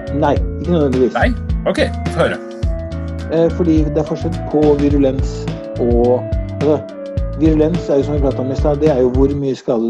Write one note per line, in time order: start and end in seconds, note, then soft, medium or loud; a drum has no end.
0.00 1.62 E3 medium
0.00 0.69 A3 medium
0.00 0.43 F#4 medium
0.00 0.39 C#5 loud
0.07 0.31 D#1 medium
0.07 0.65 C#4 medium
0.07 closed hi-hat medium
0.24 closed hi-hat medium
0.36 0.59 E2 loud
0.36 0.94 A4 medium
0.36 kick loud
0.36 closed hi-hat loud
0.64 1.00 E2 medium
0.64 1.20 B3 medium
0.64 closed hi-hat medium
0.81 closed hi-hat medium
0.93 1.49 A3 medium
0.93 snare loud
0.93 clap medium
0.93 closed hi-hat medium
1.21 1.45 E2 loud
1.21 1.77 B3 medium
1.21 kick medium
1.21 snare soft
1.21 closed hi-hat medium
1.37 closed hi-hat soft
1.49 1.72 E3 medium
1.49 3.19 A3 medium
1.49 kick medium
1.49 closed hi-hat medium
1.78 2.24 E2 medium
1.78 2.33 B3 medium
1.78 2.29 F5 loud
1.78 closed hi-hat medium
1.94 closed hi-hat medium
2.05 2.69 F4 medium
2.05 snare loud
2.05 clap medium
2.05 closed hi-hat medium
2.27 2.64 C#5 loud
2.34 2.70 B3 medium
2.34 closed hi-hat medium
2.51 closed hi-hat medium
2.63 2.86 E2 loud
2.63 3.76 E3 medium
2.63 3.17 E5 medium
2.63 kick loud
2.63 closed hi-hat loud
2.79 closed hi-hat soft
2.91 3.27 E2 medium
2.91 3.47 C#4 medium
2.91 closed hi-hat medium
3.08 closed hi-hat medium
3.20 4.09 A3 medium
3.20 clap medium
3.20 closed hi-hat medium
3.37 closed hi-hat soft
3.48 3.71 E2 loud
3.48 3.83 C#4 medium
3.48 closed hi-hat medium
3.65 closed hi-hat soft
3.76 3.99 D2 medium
3.76 5.51 D3 medium
3.76 4.07 D5 medium
3.76 kick medium
3.76 closed hi-hat medium
4.05 4.61 B3 medium
4.05 4.23 E5 loud
4.05 muted fingered electric bass stroke soft
4.05 closed hi-hat medium
4.21 4.31 G1 medium
4.21 4.52 F#5 medium
4.21 closed hi-hat medium
4.33 4.46 A1 medium
4.33 5.23 E4 medium
4.33 clap medium
4.33 closed hi-hat medium
4.50 4.91 D5 medium
4.50 closed hi-hat soft
4.62 4.74 B1 medium
4.62 4.96 B3 medium
4.62 snare loud
4.62 open hi-hat soft
4.77 4.87 C#2 medium
4.77 snare medium
4.77 closed hi-hat medium
4.90 5.13 A1 loud
4.90 7.16 A2 medium
4.90 5.51 A4 loud
4.90 kick loud
4.90 closed hi-hat loud
5.07 closed hi-hat soft
5.19 5.54 A1 medium
5.19 5.74 D4 medium
5.19 kick loud
5.19 closed hi-hat medium
5.35 closed hi-hat medium
5.48 6.04 E4 medium
5.48 5.76 C#5 loud
5.48 snare loud
5.48 closed hi-hat medium
5.64 closed hi-hat soft
5.75 5.98 A1 medium
5.75 6.30 D4 medium
5.75 6.03 D5 loud
5.75 closed hi-hat medium
5.91 kick medium
5.91 closed hi-hat soft
6.03 6.26 A2 medium
6.03 7.73 E4 medium
6.03 6.92 E5 loud
6.03 closed hi-hat medium
6.32 6.77 G2 medium
6.32 6.88 D4 medium
6.32 kick medium
6.32 closed hi-hat medium
6.49 closed hi-hat medium
6.60 8.85 G3 medium
6.60 snare loud
6.60 closed hi-hat medium
6.89 7.44 D4 medium
6.89 7.47 C#5 loud
6.89 closed hi-hat medium
7.06 closed hi-hat soft
7.17 7.40 A1 loud
7.17 9.40 A2 medium
7.17 kick loud
7.17 closed hi-hat loud
7.33 closed hi-hat soft
7.45 7.80 A1 loud
7.45 8.00 D4 medium
7.45 7.73 B4 medium
7.45 kick loud
7.45 closed hi-hat medium
7.62 closed hi-hat medium
7.73 8.30 E4 medium
7.73 9.11 A4 medium
7.73 snare loud
7.73 closed hi-hat medium
7.91 closed hi-hat soft
8.01 8.24 A1 medium
8.01 8.58 D4 medium
8.01 closed hi-hat medium
8.17 kick medium
8.17 closed hi-hat soft
8.29 8.52 A2 medium
8.29 9.40 E4 medium
8.29 closed hi-hat medium
8.59 9.04 D2 medium
8.59 9.14 D4 medium
8.59 kick medium
8.59 closed hi-hat medium
8.74 closed hi-hat medium
8.86 9.40 G3 medium
8.86 snare loud
8.86 closed hi-hat medium
9.14 9.37 F1 medium
9.14 9.40 D4 medium
9.14 kick medium
9.14 closed hi-hat medium
9.31 closed hi-hat medium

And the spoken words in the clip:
nei, ikke nødvendigvis. Nei? Ok, få høre. Eh, fordi det er forskjell på virulens og altså, Virulens er jo som vi pratet om i stad, det er jo hvor mye skade